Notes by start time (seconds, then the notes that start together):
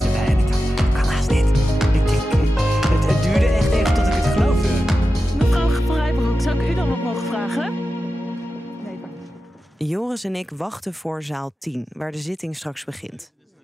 Already playing: C#3 F#3 A#3 C#4 F#4 C#5 D#5
0.01 F#1, open hi-hat, tambourine
0.14 closed hi-hat, tambourine
0.26 F#1, kick, closed hi-hat, tambourine
0.40 closed hi-hat
0.53 F#1, open hi-hat, tambourine
0.66 closed hi-hat, tambourine
0.78 F#1, kick, clap, closed hi-hat, tambourine
0.91 closed hi-hat
1.04 F#1, open hi-hat, tambourine
1.17 closed hi-hat, tambourine
1.29 G#1 D#3 G#3 C4 D#4 G#4 A#4 C5, kick, closed hi-hat, tambourine
1.43 closed hi-hat
1.55 G#1, open hi-hat, high tom, tambourine
1.68 C4 D#4 G#4 D#5, closed hi-hat, tambourine
1.82 G#1, kick, clap, closed hi-hat, tambourine
1.94 closed hi-hat
2.06 G#1 G#4, open hi-hat, tambourine
2.19 G#4, closed hi-hat, tambourine
2.31 G#1 A#4, kick, closed hi-hat, tambourine
2.46 closed hi-hat
2.57 G#1 C5, open hi-hat, tambourine
2.71 closed hi-hat, tambourine
2.84 G#1, kick, clap, closed hi-hat
2.97 closed hi-hat
3.08 G#1 D#5, open hi-hat, high tom, tambourine
3.22 closed hi-hat, tambourine
3.34 D#1 G3 A#3 D#4 G4 A#4 C#5, kick, closed hi-hat, tambourine
3.48 closed hi-hat
3.61 D#1, kick, open hi-hat, high tom, tambourine
3.72 A#3 D#4 G4 C5 D#5, closed hi-hat, tambourine
3.85 D#1 F5, kick, clap, closed hi-hat
4.00 closed hi-hat
4.12 D#1, clap, open hi-hat, tambourine
4.24 D#5, closed hi-hat, high tom, tambourine
4.37 F1 F3 G#3 C4 F4 G#4, kick, closed hi-hat, tambourine
4.52 open hi-hat
4.63 F1, open hi-hat, tambourine
4.76 closed hi-hat, tambourine
4.89 F2, kick, clap, closed hi-hat, tambourine
5.02 closed hi-hat
5.15 F1, open hi-hat, tambourine
5.28 closed hi-hat, tambourine
5.41 A#1 F3 A#3 C#4 F4 A#4, kick, crash